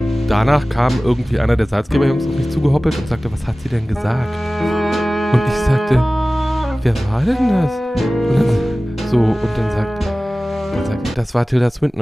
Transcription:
Already playing: upright bass A1, hollow-body jazz guitar G3 C4 E4
0.89 brush sweep, snare, hi-hat pedal
1.22 upright bass C2
1.55 upright bass D#2
1.89 upright bass D2, hollow-body jazz guitar D3, brush sweep
1.93 hollow-body jazz guitar F#3 C4 E4
2.91 brush sweep, snare, hi-hat pedal
3.91 upright bass E2, brush sweep
3.96 tenor saxophone G#3
4.60 hollow-body jazz guitar E3 G#3
4.67 hollow-body jazz guitar D#4
4.71 hollow-body jazz guitar F#4
4.92 brush sweep, snare, hi-hat pedal
5.62 muted upright bass stroke
5.93 upright bass B1, tenor saxophone D#4, brush sweep
6.64 tenor saxophone C#4
6.71 tenor saxophone C4
6.95 brush sweep, snare, hi-hat pedal
7.33 tenor saxophone B3
7.63 muted upright bass stroke
7.95 upright bass A#1, brush sweep, snare
8.00 hollow-body jazz guitar E3 G#3 C#4, tenor saxophone A#3
8.98 tenor saxophone G#3, brush sweep, snare, hi-hat pedal
10.00 upright bass D#2, brush sweep, snare
10.06 tenor saxophone G3
10.73 hollow-body jazz guitar D#3 B3 C#4
10.78 hollow-body jazz guitar G4
11.04 upright bass D#2, brush sweep, snare, hi-hat pedal

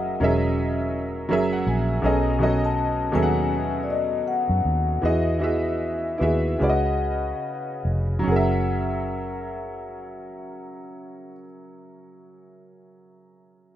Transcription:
Already playing: fingered electric bass F#1, upright piano F#3 C#4 G#4 A#4 D#5 E5, vibraphone F#5
0.20 fingered electric bass E1, upright piano F#3 C#4 G#4 A#4 D#5
0.24 upright piano E5
1.29 fingered electric bass F#1, upright piano F#3 C#4 G#4 A#4
1.33 upright piano E5
1.53 upright piano F#5
1.67 fingered electric bass A#1, upright piano G#5
2.02 fingered electric bass B1, upright piano B2 F#3 C#4 G#4 A4 D#5, vibraphone G#5
2.39 upright piano B2 F#3 C#4 F#4 A4
2.43 upright piano D#5
2.65 vibraphone A5
3.12 fingered electric bass D#2, upright piano B2 F#3 C#4 G#4 A4, vibraphone G#5
3.16 upright piano E5
3.23 upright piano F#5
3.83 vibraphone D5
3.90 vibraphone D#5
4.28 vibraphone F#5
4.49 fingered electric bass F#2
4.65 fingered electric bass D#2
5.02 fingered electric bass E2, upright piano E3 B3 F#4 G#4 D#5, vibraphone E5
5.39 upright piano E3 B3 F#4 G#4
5.44 upright piano E5
6.18 fingered electric bass D#2, upright piano B3 E4 F#4 G#4, vibraphone E5
6.23 upright piano E5
6.59 fingered electric bass C#2, upright piano C#3 C#4 F#4 B4, vibraphone F#5
6.63 upright piano D5
6.70 upright piano D#5
7.85 fingered electric bass F1
8.19 upright piano F#3
8.23 upright piano C#4 G#4
8.27 fingered electric bass F#1, vibraphone F#5
8.32 upright piano A#4
8.36 upright piano E5

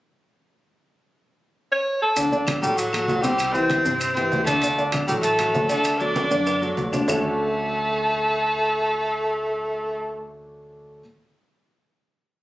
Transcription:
1.72 alto saxophone C#5
2.02 alto saxophone A4
2.16 upright bass D2, grand piano D3 D4 D5, high conga, high timbale, maracas
2.32 grand piano D3 D4 D5, high conga, maracas
2.47 high conga, high timbale, low timbale, claves, maracas
2.61 upright bass A1, grand piano F#3 F#4 A4, tenor saxophone G3, alto saxophone G4, maracas
2.77 tenor saxophone F#3, alto saxophone F#4, high conga, high timbale, maracas
2.93 grand piano F#3 F#4 A4, high conga, high timbale, claves, maracas
3.08 upright bass C2, high conga, low timbale, maracas
3.22 grand piano C3 C4 C5, tenor saxophone G3, alto saxophone G4, high conga, high timbale, maracas
3.38 high conga, high timbale, claves, maracas
3.53 grand piano E3 E4 G4, tenor saxophone C4, alto saxophone C5, high conga, maracas
3.70 high conga, high timbale, low timbale, maracas
3.85 upright bass G2, grand piano C3 C4 C5, high conga, maracas
4.01 high conga, high timbale, claves, maracas
4.13 grand piano E3 E4, tenor saxophone C4, alto saxophone C5, high conga, maracas
4.17 grand piano G4, high timbale
4.31 upright bass D2, high conga, low timbale, maracas
4.44 grand piano D3 D4 D5, tenor saxophone A3, alto saxophone A4, high conga, high timbale, claves, maracas
4.62 grand piano D3 D4 D5, high timbale, maracas
4.78 grand piano D3 D4 D5, high conga, maracas
4.92 high conga, high timbale, low timbale, claves, maracas
5.07 upright bass A1, grand piano F#3 F#4 A4, tenor saxophone G3, alto saxophone G4, maracas
5.20 tenor saxophone A3, alto saxophone A4, high timbale, maracas
5.25 high conga
5.39 grand piano F#3 F#4 A4, high conga, high timbale, claves, maracas
5.55 upright bass D2, high conga, low timbale, maracas
5.68 grand piano D3 D4 D5, tenor saxophone A3, alto saxophone A4, high timbale, maracas
5.84 high conga, high timbale, claves, maracas
5.98 grand piano F#3 F#4 A4, tenor saxophone D4, alto saxophone D5, high conga, maracas
6.16 high conga, high timbale, maracas
6.31 upright bass F#2, grand piano D3 D4 D5, high conga, high timbale, maracas
6.47 high conga, high timbale, claves, maracas
6.61 grand piano F#3 F#4 A4, high conga, maracas
6.77 upright bass D2, high conga, low timbale, maracas
6.92 grand piano D3 D4 D5, high conga, low timbale, claves, maracas
7.07 upright bass D2, grand piano D3 A3 C#4 D4 F#4 A4, tenor saxophone A3, alto saxophone A4, low conga, low timbale, claves, maracas

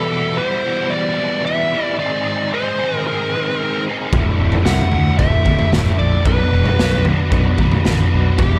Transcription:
Already playing: overdriven electric guitar E2 B2 E3 G3 B3, lead electric guitar A4
0.10 overdriven electric guitar E3 G3 B3 E4
0.37 overdriven electric guitar E3 G3 B3 E4, lead electric guitar C5
0.64 overdriven electric guitar E2 B2 E3 G3 B3 E4
0.90 overdriven electric guitar E3 G3 B3, lead electric guitar D5
0.95 overdriven electric guitar E4
1.18 overdriven electric guitar E2 B2 E3 G3 B3 E4
1.44 overdriven electric guitar E3 G3 B3 E4, lead electric guitar E5
1.72 overdriven electric guitar E3 G3 B3 E4
1.97 overdriven electric guitar G#2 D#3 G#3 C4 D#4 G#4, lead electric guitar D5
2.24 overdriven electric guitar G#3 C4 D#4 G#4
2.52 overdriven electric guitar G#3 C4 D#4 G#4, lead electric guitar C5
2.79 overdriven electric guitar G#2 D#3 G#3 C4 D#4 G#4
3.07 overdriven electric guitar G#3 C4 D#4, lead electric guitar A#4
3.11 overdriven electric guitar G#4
3.35 overdriven electric guitar G#2 D#3 G#3 C4 D#4 G#4
3.61 overdriven electric guitar G#3 C4 D#4 G#4
3.87 overdriven electric guitar G#3 C4 D#4 G#4
4.13 fingered electric bass D1, overdriven electric guitar D2 A2 D3 A3 E4, kick, floor tom
4.39 fingered electric bass D1, overdriven electric guitar D3 A3 E4
4.52 floor tom
4.65 fingered electric bass C2, overdriven electric guitar A2 D3 A3 E4, lead electric guitar F#5, snare
4.78 floor tom
4.91 fingered electric bass D2, overdriven electric guitar D2 A2 D3 A3 E4, mid tom
5.18 fingered electric bass D1, overdriven electric guitar A2 D3 A3, lead electric guitar E5, kick, floor tom
5.22 overdriven electric guitar E4
5.45 fingered electric bass D1, overdriven electric guitar D2 A2 D3 A3 E4, kick, mid tom
5.59 floor tom, mid tom
5.71 fingered electric bass D1, overdriven electric guitar A2 D3 A3 E4, snare, mid tom
5.86 floor tom
5.98 fingered electric bass A#1, overdriven electric guitar D3 A3 E4, lead electric guitar D5
6.24 fingered electric bass B1, overdriven electric guitar B2 F#3 B3 D4 F#4 B4, lead electric guitar B4, kick, floor tom
6.51 fingered electric bass E1, overdriven electric guitar B3 D4 F#4 B4
6.66 floor tom
6.79 fingered electric bass B1, overdriven electric guitar B3 D4 F#4 B4, snare
6.92 floor tom
7.05 overdriven electric guitar B2 F#3 B3 D4 F#4 B4, mid tom
7.30 fingered electric bass B1, overdriven electric guitar B3 D4 F#4 B4, kick, floor tom
7.58 fingered electric bass B1, overdriven electric guitar B2 F#3 B3 D4 F#4 B4, kick, mid tom
7.72 floor tom, mid tom
7.84 fingered electric bass A1, overdriven electric guitar B3 D4 F#4 B4, snare, mid tom
7.99 floor tom
8.10 fingered electric bass B1, overdriven electric guitar B3 D4 F#4 B4
8.37 fingered electric bass E1, overdriven electric guitar E2 B2 E3 G3 B3, lead electric guitar G4, kick, floor tom
8.41 overdriven electric guitar E4

